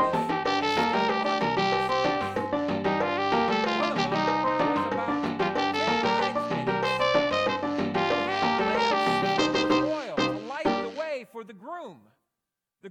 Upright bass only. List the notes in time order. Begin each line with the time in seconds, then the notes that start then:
Already playing: F2
0.13 G2
0.93 D2
1.41 C2
2.21 G2
2.53 F2
2.69 G2
3.48 D2
3.96 C2
4.76 G2
5.08 F2
5.23 G2
6.03 A#2
6.51 C2
7.31 G2
7.78 G2
8.58 D2
9.06 C2
9.38 C2
9.54 C2
9.70 C2
10.18 C2
10.65 G1